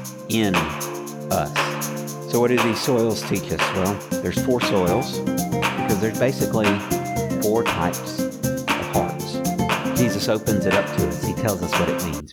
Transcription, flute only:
X:1
M:4/4
L:1/16
Q:"Swing 16ths" 1/4=118
K:Dphr
V:1 name="Flute"
z16 | z16 | z6 g z3 f f z g z2 | z6 f4 z6 |
z6 g z3 f f z2 d z | z3 d3 z8 z2 |]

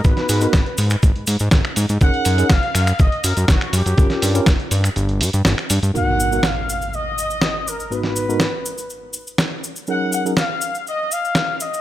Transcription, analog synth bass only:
X:1
M:4/4
L:1/16
Q:1/4=122
K:G#dor
V:1 name="Analog synth bass" clef=bass
G,,, z G,, z G,,, z G,, z G,,, G,, G,, G,, G,,, z G,, G,, | F,,, z F,, z F,,, z F,, z F,,, z F,, F,, F,,, z F,, F,, | =G,,, z =G,, z G,,, z G,, z G,,,2 G,, G,, G,,, z G,, G,, | z16 |
z16 | z16 |]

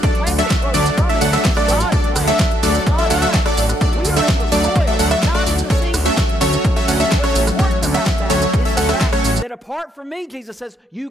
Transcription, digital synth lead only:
X:1
M:4/4
L:1/16
Q:1/4=127
K:D
V:1 name="Digital synth lead"
d2 z e3 d3 e f e2 d2 z | d2 z e3 d3 e f e2 d2 z | d2 z e3 d3 e f e2 d2 z | c2 z e3 c3 e f e2 c2 z |
c2 z e3 c3 e f e2 c2 z |]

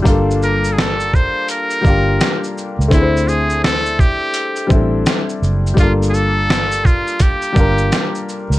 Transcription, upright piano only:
X:1
M:4/4
L:1/8
Q:"Swing 16ths" 1/4=84
K:Gdor
V:1 name="Upright piano"
[G,B,DFA]3 z2 [G,B,DFG]2 z | [A,CDE_Ac]3 z2 [G,CDE=A]2 z | [G,A,B,DFA]3 z2 [G,B,DFB]2 z |]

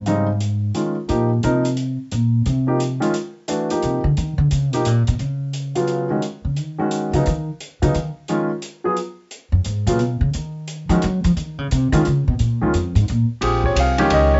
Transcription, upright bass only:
X:1
M:3/4
L:1/8
Q:"Swing" 1/4=175
K:Fm
V:1 name="Upright bass" clef=bass
A,,4 z2 | B,,2 C,3 z | B,,2 C,3 z | z4 C, =D, |
E, =D, _D, _C, B,, C, | [K:C#mix] C,6 | z C, D, z2 C, | D, z2 C, D, z |
z6 | z F,, G,, A,, B,, C, | D,3 E, F, E, | D, C, ^B,, D, C, =B,, |
A,, C,, E,, G,, A,, z | [K:Bbdor] B,,,2 C,,2 D,,2 |]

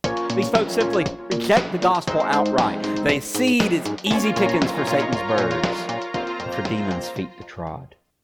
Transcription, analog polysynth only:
X:1
M:4/4
L:1/8
Q:1/4=118
K:Bbm
V:1 name="Analog polysynth"
[B,DFd]3 [B,DFd] z4 | [A,CEc]3 [A,CEc] z4 | [B,DFd]3 [B,DFd] z4 | [B,CFc]3 [B,CFc] z2 [B,CFe]2 |]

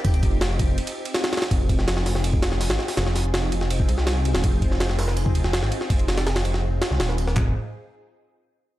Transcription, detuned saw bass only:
X:1
M:4/4
L:1/16
Q:1/4=164
K:Fm
V:1 name="Detuned saw bass" clef=bass
F,,,6 F,,,2 z8 | F,,,6 F,,,6- F,,, A,,, z2 | F,,,6 F,,,4 C,,4 C,, E,,, | F,,,6 F,,,6- F,,, A,,, z2 |
F,,,6 F,,,4 z C,, E,,,4 | F,,,2 z12 z2 |]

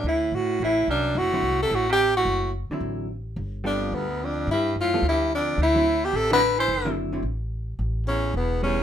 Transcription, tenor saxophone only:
X:1
M:4/4
L:1/8
Q:"Swing" 1/4=217
K:Dmix
V:1 name="Tenor saxophone"
E2 F2 E2 D2 | F3 A F G2 F- | F2 z6 | z2 D2 B,2 D2 |
E2 =F2 E2 D2 | E3 G A B2 c- | c2 z6 | z2 ^C2 B,2 C2 |]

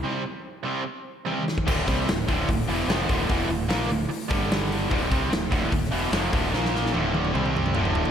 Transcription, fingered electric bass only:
X:1
M:4/4
L:1/8
Q:1/4=148
K:Dm
V:1 name="Fingered electric bass" clef=bass
z8 | D,,, C,, D,,, D,,, D,,, E,,, F,,, D,,, | E,,, D,,, B,,, D,,, z G,,,3 | D,,, C,, D,,, D,,, D,,, E,,, F,,, D,,, |
B,,,2 D,,,2 C,,2 D,,,2 |]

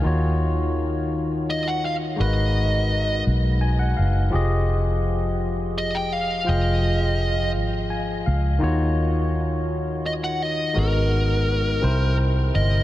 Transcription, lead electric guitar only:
X:1
M:6/8
L:1/16
Q:3/8=56
K:Fphr
V:1 name="Lead electric guitar"
z8 e g f2 | e6 z6 | z8 e =g f2 | e6 z6 |
z8 e g e2 | B8 z2 e2 |]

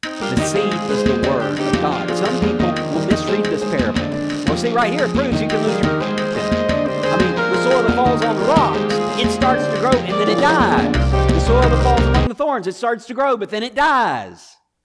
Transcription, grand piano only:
X:1
M:4/4
L:1/8
Q:1/4=176
K:Cm
V:1 name="Grand piano"
z [G,GB] [E,Ee] [A,Ac]2 [A,Ac]2 [D,Dd] | [D,Dd]2 [F,FG]2 [F,FA] [F,FA]2 [E,Ee]- | [E,Ee] [G,GB] [E,Ee] [A,Ac]2 [A,Ac]2 [D,Dd] | [D,Dd]2 [F,FG]2 [F,FA] [F,FA]2 [E,Ee]- |
[E,Ee] [G,GB] [E,Ee] [A,Ac]2 [A,Ac]2 [D,Dd] | [D,Dd]2 [F,FG]2 [F,FA] [F,FA]2 [E,Ee]- | [E,Ee] [G,GB] [E,Ee] [A,Ac]2 [A,Ac]2 [D,Dd] | [D,Dd]2 [F,FG]2 [F,FA] [F,FA]2 [D,Dd] |
z [G,Gc]2 [G,Gc] [E,Ee] [G,Gc]2 [E,Ee] |]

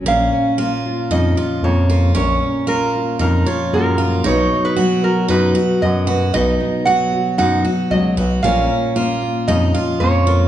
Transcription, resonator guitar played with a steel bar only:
X:1
M:4/4
L:1/16
Q:1/4=114
K:A#phr
V:1 name="Resonator guitar played with a steel bar"
e8 d4 c4 | c4 A4 A2 c2 A4 | c3 B3 A2 B4 d4 | d4 f4 f4 d3 z |
e8 d4 c4 |]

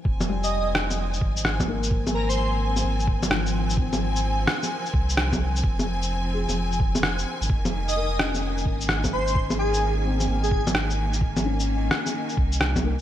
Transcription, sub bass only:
X:1
M:4/4
L:1/16
Q:"Swing 16ths" 1/4=129
K:Fm
V:1 name="Sub bass" clef=bass
F,,,8- F,,,2 A,,,6- | A,,,8 A,,,8- | A,,,6 z4 C,,6 | F,,,6- F,,, F,,,6- F,,, z A,,, |
F,,,8- F,,,2 A,,,6- | A,,,8 A,,,8- | A,,,6 z4 C,,6 |]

